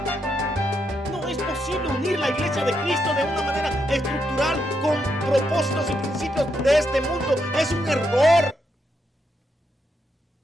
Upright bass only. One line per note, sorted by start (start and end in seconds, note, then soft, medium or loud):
0.00 0.50 G1 loud
0.55 0.86 G2 medium
0.89 1.04 D2 medium
1.05 1.83 C2 medium
1.88 2.34 G2 medium
2.38 3.15 G2 medium
3.21 3.68 D2 medium
3.71 4.49 C2 loud
4.54 5.01 G2 loud
5.04 5.82 G2 loud
5.88 6.18 G2 medium
6.20 6.36 D2 medium
6.37 7.15 C2 medium
7.20 7.67 G2 medium
7.70 8.48 G2 loud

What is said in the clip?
No es posible unir la iglesia de Cristo de una manera estructural con propósitos y principios de este mundo. Es un error.